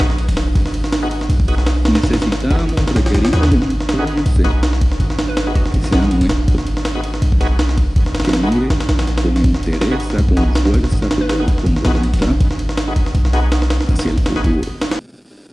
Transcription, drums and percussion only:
0.10 snare soft
0.18 ride medium
0.29 kick loud
0.29 ride medium
0.37 snare loud
0.37 ride medium
0.56 kick loud
0.56 ride medium
0.66 snare medium
0.74 ride medium
0.84 snare medium
0.92 snare loud
0.92 ride medium
1.11 ride medium
1.21 snare soft
1.30 ride medium
1.40 kick loud
1.48 ride medium
1.58 snare soft
1.66 snare loud
1.66 ride medium
1.85 snare loud
1.85 ride medium
1.95 snare loud
1.95 ride medium
2.03 snare loud
2.03 ride medium
2.13 snare loud
2.13 ride medium
2.22 snare loud
2.22 ride medium
2.32 snare loud
2.32 ride medium
2.40 ride medium
2.51 kick loud
2.51 ride medium
2.59 snare soft
2.69 ride medium
2.77 snare loud
2.77 ride medium
2.88 snare loud
2.88 ride medium
2.96 snare loud
2.96 ride medium
3.06 snare loud
3.06 ride medium
3.14 snare loud
3.14 ride medium
3.25 snare loud
3.25 ride medium
3.33 snare loud
3.33 ride medium
3.43 snare loud
3.43 ride medium
3.52 kick loud
3.52 ride medium
3.62 snare medium
3.70 ride medium
3.81 snare medium
3.89 snare loud
3.89 ride medium
4.07 ride medium
4.18 snare soft
4.26 ride medium
4.36 kick loud
4.45 snare soft
4.45 ride medium
4.63 snare loud
4.63 ride medium
4.73 snare medium
4.81 kick loud
4.81 ride medium
4.92 snare soft
5.00 ride medium
5.10 snare soft
5.19 snare loud
5.19 ride medium
5.37 snare loud
5.37 ride medium
5.55 kick loud
5.55 ride medium
5.66 snare soft
5.74 ride medium
5.84 snare soft
5.93 snare loud
5.93 ride medium
6.03 snare soft
6.11 ride medium
6.21 kick loud
6.21 ride medium
6.29 snare loud
6.29 ride medium
6.48 kick loud
6.48 ride medium
6.58 snare medium
6.67 ride medium
6.77 snare medium
6.85 snare loud
6.85 ride medium
7.04 ride medium
7.14 snare soft
7.22 ride medium
7.32 kick loud
7.41 snare soft
7.41 ride medium
7.59 snare loud
7.59 ride medium
7.69 snare medium
7.78 kick loud
7.78 ride medium
7.96 kick loud
7.96 ride medium
8.06 snare medium
8.15 snare medium
8.15 ride medium
8.20 snare medium
8.20 ride medium
8.25 snare medium
8.25 ride medium
8.29 snare medium
8.29 ride medium
8.33 snare loud
8.33 ride medium
8.52 ride medium
8.70 snare loud
8.70 ride medium
8.80 snare loud
8.80 ride medium
8.89 snare loud
8.89 ride medium
8.99 snare loud
8.99 ride medium
9.07 snare soft
9.07 ride medium
9.18 snare loud
9.18 ride medium
9.36 snare soft
9.36 ride medium
9.44 kick loud
9.44 ride loud
9.54 snare medium
9.63 ride medium
9.73 snare medium
9.81 snare loud
9.81 ride medium
10.00 ride medium
10.10 snare soft
10.18 ride medium
10.29 kick loud
10.37 snare soft
10.37 ride medium
10.55 snare loud
10.55 ride medium
10.65 snare medium
10.74 kick loud
10.74 ride medium
10.84 snare soft
10.92 ride medium
11.02 snare soft
11.11 snare loud
11.11 ride medium
11.29 snare loud
11.29 ride medium
11.48 kick loud
11.48 ride medium
11.58 snare soft
11.66 ride medium
11.76 snare soft
11.85 snare loud
11.85 ride medium
11.95 snare soft
12.03 ride medium
12.13 kick loud
12.13 ride medium
12.22 snare loud
12.22 ride medium
12.40 kick loud
12.40 ride medium
12.51 snare medium
12.59 ride medium
12.69 snare medium
12.77 snare loud
12.77 ride medium
12.96 kick loud
12.96 ride medium
13.06 snare soft
13.15 ride medium
13.25 snare medium
13.33 snare soft
13.33 ride medium
13.52 snare loud
13.52 ride medium
13.62 snare medium
13.70 snare loud
13.70 ride medium
13.81 snare medium
13.89 kick medium
13.89 ride medium
13.99 snare loud
13.99 ride medium
14.08 snare soft
14.18 kick medium
14.18 ride medium
14.26 snare loud
14.26 ride medium
14.36 snare medium
14.44 kick medium
14.44 ride medium
14.63 ride medium
14.81 snare loud
14.81 ride medium
14.91 snare loud
14.91 ride medium

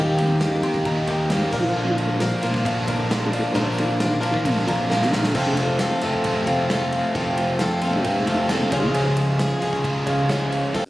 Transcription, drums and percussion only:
0.18 ride medium
0.41 snare loud
0.41 ride loud
0.63 ride medium
0.74 kick loud
0.74 snare soft
0.85 kick loud
0.85 ride loud
1.07 kick medium
1.07 ride medium
1.30 snare loud
1.30 ride loud
1.53 kick loud
1.53 crash loud
1.98 ride medium
2.20 snare loud
2.20 ride loud
2.43 ride medium
2.54 kick medium
2.54 snare soft
2.65 kick loud
2.65 ride loud
2.88 kick medium
2.88 ride medium
3.11 snare loud
3.11 ride medium
3.33 ride medium
3.55 kick loud
3.55 ride medium
3.78 ride medium
4.00 snare loud
4.00 ride loud
4.23 ride medium
4.34 kick medium
4.45 kick loud
4.45 ride loud
4.68 kick medium
4.68 ride medium
4.91 snare medium
5.02 snare medium
5.13 snare loud
5.24 snare medium
5.35 kick loud
5.35 crash loud
5.57 ride medium
5.79 snare loud
5.79 ride loud
6.01 ride medium
6.14 kick medium
6.24 kick loud
6.24 ride loud
6.47 kick medium
6.47 ride medium
6.70 snare loud
6.70 ride medium
6.92 ride medium
7.15 kick loud
7.15 ride medium
7.38 ride medium
7.59 snare loud
7.59 ride loud
7.81 ride medium
7.93 kick medium
8.04 kick loud
8.04 ride loud
8.27 kick medium
8.27 ride medium
8.49 snare loud
8.49 ride loud
8.72 kick loud
8.72 ride medium
8.94 ride loud
9.17 ride medium
9.39 snare loud
9.39 ride loud
9.62 ride medium
9.73 kick loud
9.73 snare soft
9.84 kick loud
9.84 ride loud
10.07 kick medium
10.07 ride medium
10.29 snare loud
10.29 ride medium
10.52 ride medium
10.74 kick loud
10.74 ride loud

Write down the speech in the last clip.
es ponceño, o nació aquí o por adopción, porque para ser ponceño y dependiendo de su edad, debe haber visto a Maruca.